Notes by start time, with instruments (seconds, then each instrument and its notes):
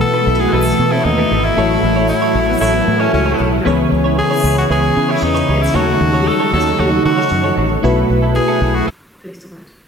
Already playing: fm electric piano B2 E3 A3 F#4 B4, analog polysynth B2 A3 F#4, string machine B2 E3 A3
0.01 tenor saxophone A4, muted clean electric guitar stroke
0.14 clean electric guitar E4 A4 B4
0.26 fingered electric bass B1, clean electric guitar E4 A4 B4
0.40 tenor saxophone G#4, muted clean electric guitar stroke
0.52 fingered electric bass B1, clean electric guitar E4 A4 B4, tenor saxophone A4
0.66 muted clean electric guitar stroke
0.79 fingered electric bass B2, muted clean electric guitar stroke
0.91 tenor saxophone E4, clean electric guitar E4 A4 B4
1.05 fingered electric bass D#2, tenor saxophone D#4, muted clean electric guitar stroke
1.18 clean electric guitar E4 A4 B4
1.30 fingered electric bass G#1, clean electric guitar E4 A4 B4
1.44 tenor saxophone E4, muted clean electric guitar stroke
1.56 fingered electric bass A1, fm electric piano A2 A3 E4 F#4 C#5, string machine E3 F#4, analog polysynth F#3 E4 A4, clean electric guitar E4 A4 C#5
1.83 fingered electric bass A1, muted clean electric guitar stroke
1.96 clean electric guitar E4 A4 C#5
2.09 tenor saxophone E4, muted clean electric guitar stroke
2.22 clean electric guitar E4 A4 C#5
2.35 fingered electric bass A1, clean electric guitar E4 A4 C#5
2.48 muted clean electric guitar stroke
2.60 fingered electric bass A1, clean electric guitar E4 A4 C#5, tenor saxophone E4
2.74 muted clean electric guitar stroke
2.87 fingered electric bass A2, muted clean electric guitar stroke
3.00 tenor saxophone C#4, clean electric guitar E4 A4 C#5
3.13 fingered electric bass C#2, fm electric piano A3 E4 F#4 A4, tenor saxophone C#4, muted clean electric guitar stroke
3.26 clean electric guitar E4 A4 C#5
3.39 fingered electric bass B1, clean electric guitar E4 A4 C#5
3.53 muted clean electric guitar stroke
3.65 fingered electric bass C#2, fm electric piano C#3 E3 B3 G#4 C#5, string machine C#3 E3 B3, analog polysynth E3 C#4 G#4, clean electric guitar E4 B4 C#5
3.91 fingered electric bass C#2, muted clean electric guitar stroke
4.04 clean electric guitar E4 B4 C#5
4.17 tenor saxophone G#4, muted clean electric guitar stroke
4.30 clean electric guitar E4 B4 C#5
4.43 fingered electric bass C#2, clean electric guitar E4 B4 C#5
4.57 tenor saxophone F#4, muted clean electric guitar stroke
4.70 fingered electric bass C#2, clean electric guitar E4 B4 C#5, tenor saxophone G#4
4.83 muted clean electric guitar stroke
4.96 fingered electric bass C#3, muted clean electric guitar stroke
5.09 clean electric guitar E4 B4 C#5, tenor saxophone E4
5.22 fingered electric bass E2, tenor saxophone D#4, muted clean electric guitar stroke
5.34 clean electric guitar E4 B4 C#5
5.48 fingered electric bass C#2, clean electric guitar E4 B4 C#5
5.61 tenor saxophone E4, muted clean electric guitar stroke
5.73 fingered electric bass D#2, fm electric piano D#3 A3 D#4 F#4 C#5, string machine F#3 D#4, analog polysynth F#3 D#4 A4, clean electric guitar F#4 A4 C#5, tenor saxophone F#4
6.01 fingered electric bass D#2, muted clean electric guitar stroke
6.14 clean electric guitar F#4 A4 C#5
6.27 tenor saxophone A4, muted clean electric guitar stroke
6.40 clean electric guitar F#4 A4 C#5
6.53 fingered electric bass D#2, clean electric guitar F#4 A4 C#5, tenor saxophone A4
6.66 muted clean electric guitar stroke
6.78 fingered electric bass D#2, clean electric guitar F#4 A4 C#5, tenor saxophone F#4
6.92 muted clean electric guitar stroke
7.05 fingered electric bass D#3, tenor saxophone F#4, muted clean electric guitar stroke
7.18 clean electric guitar F#4 A4 C#5
7.31 fingered electric bass F#2, muted clean electric guitar stroke
7.44 clean electric guitar F#4 A4 C#5
7.57 fingered electric bass A1, clean electric guitar F#4 A4 C#5
7.70 muted clean electric guitar stroke
7.82 fingered electric bass B1, fm electric piano B2 A3 E4 F#4 B4, string machine B2 A3 E4, analog polysynth F#3 E4 B4, clean electric guitar B3 E4 A4
8.09 fingered electric bass B1, muted clean electric guitar stroke
8.22 clean electric guitar B3 E4 A4
8.35 tenor saxophone G#4, muted clean electric guitar stroke
8.48 clean electric guitar B3 E4 A4
8.61 fingered electric bass B1, clean electric guitar B3 E4 A4
8.74 tenor saxophone F#4, muted clean electric guitar stroke
8.87 fingered electric bass B1, clean electric guitar B3, tenor saxophone A4